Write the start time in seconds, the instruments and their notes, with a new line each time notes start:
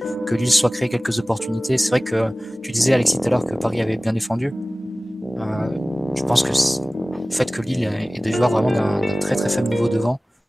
0.01 tine electric piano G3 A3 D4 D#4 B4
1.40 tine electric piano D4 A4
1.76 tine electric piano G3 A3 D#4
2.79 tuba E1, tine electric piano F#3 G#3 A#3 D#4
4.51 tine electric piano F#3 G#3 A#3 D#4
5.22 tuba B1
5.55 tuba C2, tine electric piano D#3 F3 A#3 D4
6.93 tuba F1, tine electric piano F#3 A3 D#4
7.29 tuba F1
7.63 tuba F2
7.98 tuba F1
8.28 tine electric piano G3 A#3 D4
8.32 tuba G1, tine electric piano F4 A4, hollow-body jazz guitar F4
8.68 hollow-body jazz guitar G4
9.03 hollow-body jazz guitar A4
9.32 tine electric piano G3 A#3 D4
9.37 tine electric piano F4 C5
9.72 hollow-body jazz guitar A#4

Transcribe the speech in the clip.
que Lille soit créé quelques opportunités. C'est vrai que tu disais, Alexis, tout à l'heure que Paris avait bien défendu. Euh, je pense que le fait que Lille ait des joueurs vraiment d'un très très faible niveau devant,